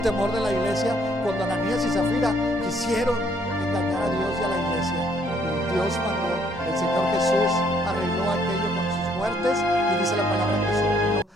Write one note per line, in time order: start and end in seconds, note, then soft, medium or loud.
0.00 1.26 A1 soft
0.00 1.25 A2 medium
0.00 1.22 A3 medium
0.00 1.26 C4 medium
0.00 1.25 C5 medium
0.00 1.26 C5 medium
0.00 1.25 D#5 soft
0.00 1.23 F5 medium
1.24 2.58 A#1 medium
1.24 2.57 A#2 medium
1.24 1.70 G3 medium
1.24 2.60 D4 medium
1.24 2.58 A#4 medium
1.24 2.57 D5 medium
1.24 2.63 D5 medium
1.24 2.65 D5 medium
1.24 2.58 F5 medium
1.72 2.19 F3 medium
2.17 3.95 A#3 medium
2.58 3.96 G1 medium
2.58 3.95 G2 medium
2.58 3.48 A#3 medium
2.58 3.92 A#4 medium
2.58 3.50 A#4 medium
2.58 3.52 A#4 medium
2.58 3.92 D5 medium
2.58 3.92 F5 medium
2.63 3.54 A#4 medium
3.49 3.95 D4 medium
3.49 3.93 D5 medium
3.49 3.95 D5 medium
3.93 5.25 F1 medium
3.93 5.25 F2 medium
3.93 4.39 A3 medium
3.93 5.27 C4 medium
3.93 4.97 C5 medium
3.93 4.98 C5 medium
3.93 4.99 C5 medium
3.93 5.26 C5 medium
3.93 5.25 F5 medium
3.93 5.25 A5 medium
4.41 4.83 G3 medium
4.84 5.30 F3 medium
5.26 6.59 E1 medium
5.26 6.59 E2 medium
5.26 5.71 G3 medium
5.26 6.43 A#3 medium
5.26 6.61 A#4 medium
5.26 6.55 A#4 medium
5.26 6.61 A#4 medium
5.26 6.56 C5 medium
5.26 6.58 G5 medium
5.26 6.56 G5 medium
5.70 6.16 A3 medium
6.15 6.46 G3 medium
6.58 9.19 F1 medium
6.58 9.19 F2 medium
6.58 7.64 A3 medium
6.58 7.91 C4 loud
6.58 7.95 C5 medium
6.58 7.91 C5 medium
6.58 7.92 C5 medium
6.58 7.94 C5 medium
6.58 7.92 F5 medium
6.58 7.90 A5 medium
7.93 10.64 F3 medium
7.93 8.80 A3 medium
7.93 8.78 A4 medium
7.93 8.80 A4 medium
7.93 9.21 C5 medium
7.93 9.20 F5 medium
7.93 9.20 A5 medium
9.22 11.22 G#1 medium
9.22 11.22 G#2 medium
9.22 10.11 F4 loud
9.22 11.22 C5 medium
9.22 11.22 F5 medium
9.22 10.11 F5 medium
9.22 10.16 F5 medium
9.22 10.18 F5 medium
9.22 10.59 G#5 medium
10.14 10.63 D#4 medium
10.14 10.63 D#5 medium
10.14 10.66 D#5 medium
10.14 10.63 D#5 medium
10.62 11.22 D#3 medium
10.62 11.22 G#4 loud
10.62 11.22 G#5 medium